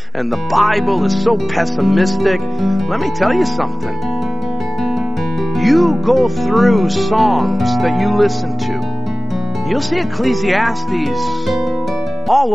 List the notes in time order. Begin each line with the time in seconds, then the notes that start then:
0.32 E3
0.56 G4
0.77 B3
0.98 G3
1.40 G4
1.59 B3
1.80 G3
1.98 B3
2.20 G4
2.39 B3
2.59 G3
2.79 E3
3.01 A4
3.22 B3
3.43 A3
3.83 A4
4.02 B3
4.22 A3
4.42 B3
4.60 A4
4.78 B3
4.97 A3
5.17 E3
5.38 G4
5.55 B3
5.76 G3
6.17 G4
6.36 B3
6.56 G3
6.77 B3
6.96 G4
7.18 B3
7.39 G3
7.60 B2
7.80 A4
7.99 D#4
8.22 A3
8.61 A4
8.82 D#4
9.06 A3
9.30 F#3
9.55 A4
9.80 D#4
10.03 A3
10.23 E3 G4
10.44 B3
10.65 E4
10.88 B3
11.06 B4
11.27 E4
11.46 B3 C5
11.67 E4
11.87 B3 D5
12.06 E4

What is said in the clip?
and the Bible is so pessimistic. Let me tell you something. You go through songs that you listen to You'll see Ecclesiastes all